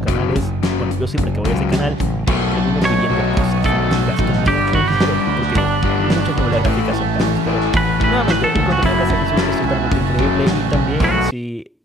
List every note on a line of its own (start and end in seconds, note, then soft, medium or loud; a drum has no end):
0.07 0.32 F#1 medium
0.07 0.34 F#2 medium
0.07 0.34 C#3 medium
0.07 0.34 F#3 medium
0.07 kick loud
0.07 closed hi-hat medium
0.35 1.06 F#1 medium
0.35 0.60 F#2 medium
0.35 0.60 C#3 medium
0.35 kick medium
0.35 closed hi-hat medium
0.63 0.89 F#2 medium
0.63 0.89 C#3 medium
0.63 0.89 F#3 medium
0.63 snare medium
0.63 closed hi-hat medium
0.90 1.15 F#2 medium
0.90 1.15 C#3 medium
0.90 closed hi-hat medium
1.18 1.41 F#1 medium
1.18 1.42 F#2 medium
1.18 1.43 C#3 medium
1.18 kick medium
1.18 closed hi-hat medium
1.44 1.93 C#2 medium
1.44 1.71 F#2 medium
1.44 1.71 C#3 medium
1.44 1.71 F#3 medium
1.44 kick medium
1.44 closed hi-hat medium
1.72 1.97 F#2 medium
1.72 1.97 C#3 medium
1.72 snare loud
1.72 closed hi-hat medium
2.00 2.24 A1 medium
2.00 2.25 F#2 medium
2.00 2.25 C#3 medium
2.00 kick medium
2.00 closed hi-hat medium
2.27 2.98 B1 loud
2.27 2.53 B2 medium
2.27 3.64 B2 medium
2.27 2.54 F#3 medium
2.27 2.54 A3 medium
2.27 4.44 F#4 medium
2.27 4.44 B4 medium
2.27 4.44 D#5 medium
2.27 4.44 A5 medium
2.27 kick loud
2.27 crash loud
2.54 2.80 B2 medium
2.54 2.80 F#3 medium
2.54 3.63 A3 medium
2.81 3.07 B2 medium
2.81 3.07 F#3 medium
2.81 3.36 D#4 medium
2.81 3.63 C#5 medium
2.81 snare loud
2.81 open hi-hat medium
3.09 3.33 B1 medium
3.09 3.35 B2 medium
3.09 3.36 F#3 loud
3.09 3.36 A3 medium
3.09 3.91 F#4 medium
3.37 4.08 B1 loud
3.37 3.62 B2 medium
3.37 3.62 F#3 medium
3.37 4.17 D#4 medium
3.37 kick loud
3.37 open hi-hat medium
3.64 3.90 B2 medium
3.64 3.90 F#3 medium
3.64 4.46 A3 medium
3.64 3.91 A3 medium
3.64 4.45 A4 medium
3.64 kick medium
3.91 4.16 B2 medium
3.91 4.16 F#3 medium
3.91 4.49 F#4 medium
3.91 snare loud
3.91 open hi-hat medium
4.18 4.42 A1 medium
4.18 4.44 B2 medium
4.18 4.44 F#3 medium
4.18 4.46 D#4 medium
4.18 kick medium
4.33 snare soft
4.45 5.17 G1 medium
4.45 4.72 G2 medium
4.45 4.73 D3 medium
4.45 5.83 G3 medium
4.45 4.73 G3 medium
4.45 4.73 G4 medium
4.45 6.62 D5 medium
4.45 6.62 F#5 medium
4.45 6.63 B5 medium
4.45 kick loud
4.45 open hi-hat medium
4.73 4.99 G2 medium
4.73 4.99 D3 medium
4.73 5.82 B3 medium
4.73 4.89 F#4 medium
4.73 kick medium
4.89 5.54 G4 medium
5.00 5.27 G2 medium
5.00 5.27 D3 loud
5.00 5.27 G3 medium
5.00 5.54 D4 medium
5.00 snare loud
5.00 open hi-hat soft
5.27 5.51 D2 medium
5.27 5.53 G2 medium
5.27 5.53 D3 medium
5.27 6.10 F#4 medium
5.42 snare soft
5.54 6.26 G1 medium
5.54 5.80 G2 medium
5.54 5.81 D3 medium
5.54 6.37 D4 medium
5.54 6.63 D4 medium
5.54 kick loud
5.54 open hi-hat soft
5.83 6.09 G2 medium
5.83 6.09 D3 medium
5.83 6.09 G3 medium
5.83 6.65 B3 medium
5.83 kick medium
6.10 6.35 G2 medium
6.10 6.35 D3 medium
6.10 7.47 F#4 medium
6.10 snare loud
6.10 open hi-hat medium
6.37 6.61 G1 medium
6.37 6.62 G2 medium
6.37 6.62 D3 medium
6.37 6.65 D4 medium
6.37 kick medium
6.51 snare soft
6.64 7.35 A1 loud
6.64 6.90 A2 medium
6.64 8.02 A2 medium
6.64 6.91 E3 medium
6.64 6.91 A3 medium
6.64 10.97 F#4 medium
6.64 8.80 C#5 medium
6.64 10.97 E5 medium
6.64 10.96 A5 medium
6.64 kick loud
6.64 open hi-hat medium
6.92 7.17 A2 medium
6.92 7.17 E3 medium
6.92 8.01 A3 medium
7.19 7.44 A2 medium
7.19 7.45 E3 medium
7.19 7.72 C#4 medium
7.19 snare loud
7.19 open hi-hat soft
7.46 7.70 A1 medium
7.46 7.73 A2 medium
7.46 7.73 E3 medium
7.46 7.73 A3 medium
7.46 8.29 F#4 medium
7.61 snare soft
7.73 8.44 A1 loud
7.73 7.98 A2 medium
7.73 7.99 E3 medium
7.73 8.55 C#4 medium
7.73 8.02 B4 medium
7.73 kick loud
7.73 open hi-hat medium
8.00 8.26 A2 medium
8.00 8.26 E3 medium
8.00 8.26 A3 loud
8.00 9.09 A3 medium
8.00 kick medium
8.04 8.17 B4 medium
8.17 8.30 A4 medium
8.28 8.52 A2 medium
8.28 8.52 E3 medium
8.28 9.64 F#4 medium
8.28 8.43 B4 medium
8.28 snare loud
8.28 open hi-hat medium
8.44 8.69 A4 medium
8.55 8.79 C#2 medium
8.55 8.80 A2 medium
8.55 8.80 E3 medium
8.55 8.83 C#4 medium
8.55 kick medium
8.69 8.84 F#4 medium
8.69 snare soft
8.81 9.53 F#1 medium
8.81 9.08 F#2 medium
8.81 10.19 F#2 medium
8.81 9.08 C#3 medium
8.81 9.08 F#3 medium
8.81 10.98 C#5 medium
8.81 kick loud
8.81 open hi-hat medium
8.86 9.90 E4 medium
9.10 9.34 F#2 medium
9.10 9.34 C#3 medium
9.10 10.17 A3 medium
9.10 kick medium
9.37 9.63 F#2 medium
9.37 9.63 C#3 medium
9.37 9.63 F#3 medium
9.37 9.90 C#4 medium
9.37 snare loud
9.37 open hi-hat soft
9.64 9.87 C#2 medium
9.64 9.89 F#2 medium
9.64 9.89 C#3 medium
9.64 10.46 F#4 medium
9.91 10.38 F#1 medium
9.91 10.16 F#2 medium
9.91 10.16 C#3 medium
9.91 10.72 C#4 medium
9.91 kick loud
9.91 open hi-hat medium
10.19 10.44 F#2 medium
10.19 10.45 C#3 medium
10.19 10.45 F#3 loud
10.19 11.00 A3 medium
10.19 kick medium
10.45 10.70 A1 medium
10.45 10.71 F#2 medium
10.45 10.71 C#3 medium
10.45 11.31 F#4 medium
10.45 snare loud
10.45 open hi-hat soft
10.73 10.98 B1 medium
10.73 10.98 F#2 medium
10.73 10.99 C#3 medium
10.73 11.01 C#4 medium
10.73 kick medium
11.00 11.31 B1 loud
11.00 11.26 B2 medium
11.00 11.31 B2 medium
11.00 11.26 F#3 medium
11.00 11.26 A3 medium
11.00 11.31 A4 medium
11.00 11.31 D#5 medium
11.00 11.31 F#5 medium
11.00 11.31 B5 medium
11.00 kick loud
11.00 open hi-hat soft
11.04 11.29 F#4 medium
11.28 11.31 B2 medium
11.28 11.31 A3 medium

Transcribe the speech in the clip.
canales, bueno, yo siempre que voy a ese canal, termino pidiendo cosas y, gasto mucho dinero, porque muchas novelas gráficas son caras. Pero nuevamente, el contenido que hace Jesús es totalmente increíble. Y también si